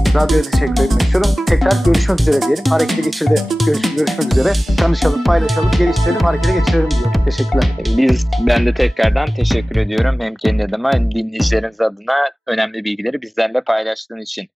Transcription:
Already playing: analog synth bass A1
0.06 kick, snare, cabasa
0.20 synth arpeggio sound G3, cabasa
0.29 analog synth bass A1, synth arpeggio sound E4, open hi-hat
0.43 cabasa
0.53 analog synth bass A1, synth arpeggio sound C4, kick, cabasa
0.67 synth arpeggio sound B3
0.76 synth arpeggio sound A3, open hi-hat, low woodblock
0.90 analog synth bass A1, synth arpeggio sound A3, cabasa
1.00 kick, snare, cabasa
1.14 cabasa
1.24 analog synth bass A1, synth arpeggio sound G3, open hi-hat
1.38 synth arpeggio sound E4
1.47 analog synth bass E1, kick, cabasa
1.61 synth arpeggio sound C4, low woodblock
1.71 synth arpeggio sound B3, open hi-hat, mid tom
1.85 analog synth bass A1, synth arpeggio sound A3, mid tom, cabasa
1.95 synth arpeggio sound A3, kick, snare, cabasa
2.08 cabasa
2.18 analog synth bass A1, open hi-hat, mid tom
2.32 synth arpeggio sound G3, cabasa
2.42 synth arpeggio sound E4, cabasa, low woodblock
2.56 cabasa
2.65 synth arpeggio sound C4, open hi-hat, mid tom
2.79 synth arpeggio sound B3, open hi-hat, cabasa
2.89 synth arpeggio sound A3, snare, cabasa
3.03 synth arpeggio sound A3, cabasa
3.13 open hi-hat
3.27 mid tom, low woodblock
3.36 synth arpeggio sound G3, cabasa
3.50 synth arpeggio sound E4, cabasa
3.60 synth arpeggio sound E4, open hi-hat, mid tom
3.74 synth arpeggio sound A3, cabasa
3.84 synth arpeggio sound E4, snare, cabasa
3.98 cabasa
4.07 synth arpeggio sound G3, snare, open hi-hat, low woodblock
4.21 synth arpeggio sound A3, cabasa
4.31 analog synth bass A1, synth arpeggio sound A3, ambient pad A4, kick, crash
4.51 ambient pad E5, open hi-hat
4.68 analog synth bass A1, synth arpeggio sound G3
4.78 synth arpeggio sound E4, kick, snare
5.02 analog synth bass A1, synth arpeggio sound C4, open hi-hat, low woodblock
5.16 synth arpeggio sound B3
5.25 analog synth bass E1, synth arpeggio sound A3, kick
5.39 synth arpeggio sound A3
5.49 open hi-hat, mid tom
5.63 analog synth bass A1, mid tom
5.73 synth arpeggio sound G3, kick, snare
5.87 synth arpeggio sound E4, low woodblock
5.96 analog synth bass A1, open hi-hat, mid tom
6.10 synth arpeggio sound C4
6.20 analog synth bass A1, kick
6.43 open hi-hat, mid tom
6.58 analog synth bass A1
6.67 kick, snare, low woodblock
6.91 analog synth bass A1, open hi-hat
7.05 mid tom
7.14 analog synth bass E1, kick
7.38 open hi-hat, mid tom
7.52 analog synth bass A1, low woodblock
7.62 kick, snare
7.85 analog synth bass A1, open hi-hat
8.09 analog synth bass A1, kick
8.33 open hi-hat, low woodblock
8.46 analog synth bass A1
8.56 kick, snare
8.80 analog synth bass A1, open hi-hat
9.03 analog synth bass E1, kick
9.17 low woodblock
9.27 open hi-hat, mid tom
9.41 analog synth bass A1, mid tom
9.51 kick, snare
9.74 analog synth bass A1, open hi-hat, mid tom
9.98 kick
10.21 open hi-hat
10.45 kick, snare
10.69 open hi-hat
10.92 kick
11.16 open hi-hat
11.40 kick, snare
11.54 open hi-hat
11.63 open hi-hat

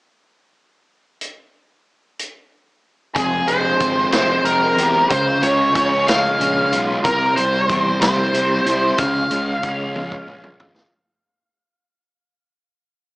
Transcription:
1.21 closed hi-hat
2.19 closed hi-hat
3.15 fingered electric bass F1, overdriven electric guitar F2, tonewheel organ G#3 C4 F4 C5 G5, lead electric guitar G#4, kick, closed hi-hat
3.47 fingered electric bass F1, overdriven electric guitar G#3, lead electric guitar C5, closed hi-hat
3.80 fingered electric bass G#1, overdriven electric guitar C4, kick, closed hi-hat
4.12 fingered electric bass F1, overdriven electric guitar G#3, lead electric guitar C5, snare, closed hi-hat
4.45 fingered electric bass F1, overdriven electric guitar C4, lead electric guitar A#4, closed hi-hat
4.77 fingered electric bass E2, overdriven electric guitar G4, closed hi-hat
5.10 fingered electric bass C#2, overdriven electric guitar C#3, tonewheel organ G#3 C#4 G#4 F5, lead electric guitar C5, kick, closed hi-hat
5.42 fingered electric bass C#2, overdriven electric guitar G#3, lead electric guitar C#5, closed hi-hat
5.74 fingered electric bass C#2, overdriven electric guitar C#4, lead electric guitar C#5, kick, closed hi-hat
6.07 overdriven electric guitar G#3, lead electric guitar F5, snare, closed hi-hat
6.39 fingered electric bass A#1, overdriven electric guitar C#4, closed hi-hat
6.71 fingered electric bass B1, overdriven electric guitar F4, closed hi-hat
7.04 fingered electric bass C2, overdriven electric guitar C3, tonewheel organ G3 C4 E4 G4 C5, lead electric guitar A#4, kick, closed hi-hat
7.36 fingered electric bass C2, overdriven electric guitar G3, lead electric guitar C5, closed hi-hat
7.68 fingered electric bass E2, overdriven electric guitar C4, kick, closed hi-hat
8.01 fingered electric bass C2, overdriven electric guitar G3, lead electric guitar C5, snare, closed hi-hat
8.33 fingered electric bass C2, overdriven electric guitar C4, closed hi-hat
8.65 fingered electric bass C2, overdriven electric guitar E4, closed hi-hat
8.98 fingered electric bass C#2, overdriven electric guitar C#3, tonewheel organ G#3 C#4 F4 G#4, lead electric guitar F5, kick, closed hi-hat
9.30 fingered electric bass C#2, overdriven electric guitar G#3, closed hi-hat
9.62 fingered electric bass C#2, overdriven electric guitar C#4, kick, closed hi-hat
9.95 overdriven electric guitar G#3, high tom
10.12 kick
10.27 fingered electric bass A#1, overdriven electric guitar C#4
10.44 mid tom
10.60 fingered electric bass G#1, overdriven electric guitar F4, floor tom
10.77 snare

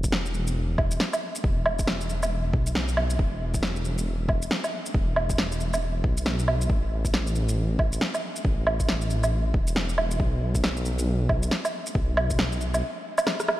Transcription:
Already playing: detuned saw bass E1
0.04 kick, shaker
0.12 snare
0.26 shaker
0.34 shaker
0.47 shaker
0.78 detuned saw bass E1, kick, low woodblock
0.91 shaker
1.00 snare
1.13 low woodblock, shaker
1.35 shaker
1.44 detuned saw bass E1, kick
1.66 low woodblock
1.79 kick, shaker
1.87 snare
2.01 shaker
2.09 shaker
2.23 low woodblock, shaker
2.53 detuned saw bass B1, kick
2.67 shaker
2.75 snare
2.88 shaker
2.97 low woodblock
3.10 shaker
3.19 detuned saw bass E1, kick
3.54 kick, shaker
3.63 snare
3.76 shaker
3.85 shaker
3.98 shaker
4.29 detuned saw bass E1, kick, low woodblock
4.42 shaker
4.51 snare
4.64 low woodblock, shaker
4.86 shaker
4.94 detuned saw bass E1, kick
5.16 low woodblock
5.30 kick, shaker
5.38 snare
5.52 shaker
5.60 shaker
5.74 low woodblock, shaker
6.04 detuned saw bass B1, kick
6.17 shaker
6.26 snare
6.39 shaker
6.48 low woodblock
6.62 shaker
6.70 detuned saw bass A1, kick
7.05 kick, shaker
7.14 snare
7.27 shaker
7.36 shaker
7.49 shaker
7.79 detuned saw bass A1, kick, low woodblock
7.93 shaker
8.01 snare
8.14 low woodblock, shaker
8.36 shaker
8.45 detuned saw bass A1, kick
8.67 low woodblock
8.80 kick, shaker
8.89 snare
9.01 shaker
9.10 shaker
9.24 low woodblock, shaker
9.54 detuned saw bass E1, kick
9.67 shaker
9.76 snare
9.89 shaker
9.98 low woodblock
10.11 shaker
10.20 detuned saw bass B1, kick
10.55 kick, shaker
10.64 snare
10.77 shaker
10.85 shaker
10.99 shaker
11.29 detuned saw bass B1, kick, low woodblock
11.43 shaker
11.51 snare
11.65 low woodblock, shaker
11.87 shaker
11.95 detuned saw bass B1, kick
12.17 low woodblock
12.30 kick, shaker
12.39 snare
12.52 shaker
12.61 shaker
12.74 low woodblock, shaker
13.18 low woodblock, shaker
13.27 cross-stick, snare
13.40 cross-stick, shaker
13.48 cross-stick, low woodblock

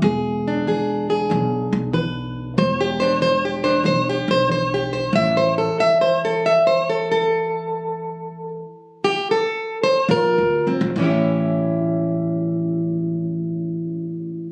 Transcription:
Already playing: steel-string acoustic guitar E4
0.02 upright bass E1, steel-string acoustic guitar E3 G#4
0.48 steel-string acoustic guitar D4
0.67 steel-string acoustic guitar E3 G#4
1.10 steel-string acoustic guitar G#4
1.30 upright bass B1, steel-string acoustic guitar E3
1.73 upright bass B1
1.93 steel-string acoustic guitar E3 B4
2.58 upright bass E1, steel-string acoustic guitar E3 C5
2.81 steel-string acoustic guitar G4
3.00 steel-string acoustic guitar D4 C5
3.21 steel-string acoustic guitar E3 C5
3.45 steel-string acoustic guitar G4
3.64 steel-string acoustic guitar D4 C5
3.84 upright bass B1, steel-string acoustic guitar E3 C5
4.09 steel-string acoustic guitar G4
4.28 upright bass B1, steel-string acoustic guitar C5
4.49 steel-string acoustic guitar E3 C5
4.74 steel-string acoustic guitar G4
4.93 steel-string acoustic guitar C5
5.13 upright bass A1, steel-string acoustic guitar A2 E3 E5
5.37 steel-string acoustic guitar C5
5.58 steel-string acoustic guitar A4
5.80 steel-string acoustic guitar E5
6.01 steel-string acoustic guitar C5
6.25 steel-string acoustic guitar A4
6.46 steel-string acoustic guitar E5
6.67 steel-string acoustic guitar C5
6.89 steel-string acoustic guitar A4
7.12 steel-string acoustic guitar A4
9.04 steel-string acoustic guitar G4
9.31 steel-string acoustic guitar A4
9.84 steel-string acoustic guitar C5
10.08 upright bass A#1, steel-string acoustic guitar A#2 F4 A#4
10.38 upright bass D2
10.67 upright bass C2, steel-string acoustic guitar C4
10.81 upright bass A#1
10.96 upright bass A1, steel-string acoustic guitar A2 E3 C#4
11.02 steel-string acoustic guitar E4 G4

